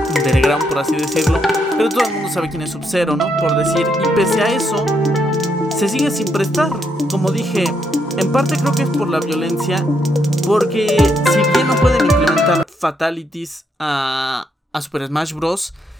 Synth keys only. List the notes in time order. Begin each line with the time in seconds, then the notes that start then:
Already playing: G4
3.20 E5
3.75 C5
4.03 A#4
4.31 A4
4.87 G4
5.14 A4
10.98 A4
11.26 C5
12.09 D5
12.36 E5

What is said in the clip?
underground, por así decirlo. Pero todo el mundo sabe quién es Sub-Zero, ¿no? Por decir. Y pese a eso, se sigue sin prestar. Como dije, en parte creo que es por la violencia. Porque si bien no pueden implementar fatalities a, a Super Smash Bros.,